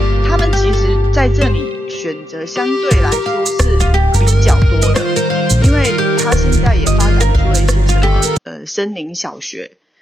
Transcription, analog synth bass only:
Already playing: G1
2.91 G1
3.59 D1
4.14 G1
5.50 A#1
5.64 G1
6.32 D1
6.87 G1
7.35 G1

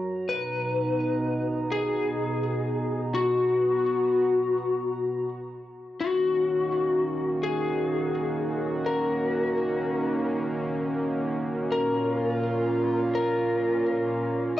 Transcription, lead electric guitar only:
Already playing: A#4
0.29 B4
1.72 G#4
3.15 F#4
6.01 F#4
7.43 G#4
8.86 A#4
11.72 A#4
13.15 A#4

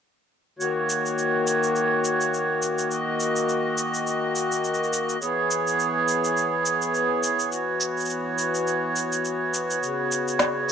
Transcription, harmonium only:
0.59 D#3 A#3 F#4 C#5
2.90 D#5
5.21 E3 B3 G#4 C#5
7.51 F#4
9.82 C#3

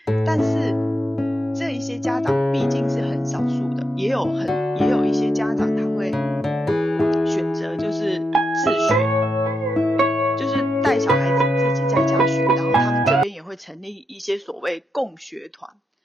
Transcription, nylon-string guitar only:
0.07 A2 A4
0.38 C#4 E4 A4
1.18 C#4
2.04 E4
2.27 C#3 G#4
2.60 B3 E4 G#4
3.38 B3
4.24 E4
4.48 D3 F#4
4.79 A3 D4 F#4
5.59 A3
6.13 C#3
6.44 D3
6.67 E3 G#4
6.99 E4 G#4
7.79 E4
8.66 G#4
8.88 A2
9.76 E4
10.55 C#4
10.86 A4
11.10 C#3
11.97 E4
12.75 B2
13.06 C#3

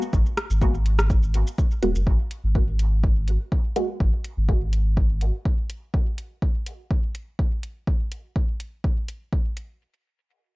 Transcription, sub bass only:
0.13 G#1
0.50 G#1
1.83 D#1
1.96 F#1
2.07 G#1
2.44 G#1
4.00 G#1
4.37 G#1

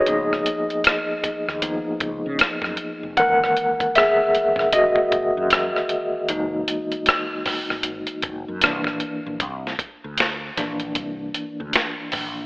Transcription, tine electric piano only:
Already playing: G#4 D#5
0.06 F3 A#3 B3 D#4
1.62 F3 A#3 B3 D#4
3.18 D#3 E3 G#3 A#3 A#4 F#5
3.96 G#4 E5
4.73 F#4 D#5
6.29 E3 G#3 A#3 D#4
8.62 E3 A#3 D4
10.57 E3 A#3 D4

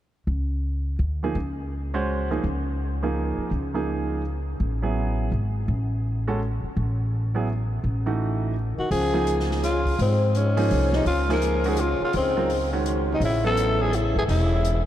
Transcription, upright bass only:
0.27 C#2
0.99 D2
1.35 C#2
2.44 C#2
3.38 muted upright bass stroke
3.51 C#2
4.60 A1
5.32 G#1
5.68 A1
6.63 muted upright bass stroke
6.76 A1
7.84 A1
8.78 muted upright bass stroke
8.91 C#2
9.99 G#2
10.71 C2
11.06 C#2
12.01 muted upright bass stroke
12.14 C#2
13.20 A1
14.15 G#1
14.28 E1

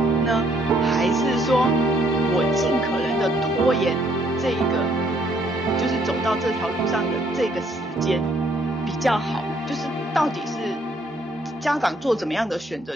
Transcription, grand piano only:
Already playing: D#2 A#2 A#3 D#4 F4 G4
0.69 A#3 D#4 F4 A4
1.64 A#3 D#4 F4 G4
2.13 A#4
2.37 D5
2.61 D#5
3.10 F5
3.35 G5
3.58 F2 C3 A3 C4 F4 G4
4.61 A3 C4 F4 G4
5.67 A3 C4 F4 G4
6.79 A3 C4 F4 G4
7.96 D#2 A#3 D#4 F4
8.00 G4

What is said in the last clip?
呢？还是说我尽可能的拖延这个，就是走到这条路上的这个时间比较好？就是到底是家长做怎么样的选择？